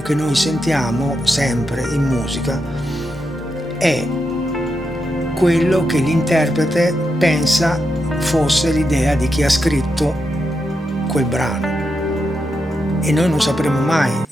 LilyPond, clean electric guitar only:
\new Staff \with { instrumentName = "Clean electric guitar" } { \time 4/4 \key f \mixolydian \tempo 4 = 68 <a' bes'>2 bes'16 d''4.~ d''16~ | d''8. r16 a'2.~ | a'8 r8 ees'2.~ | ees'8 r8 d'2 a16 c'8. | }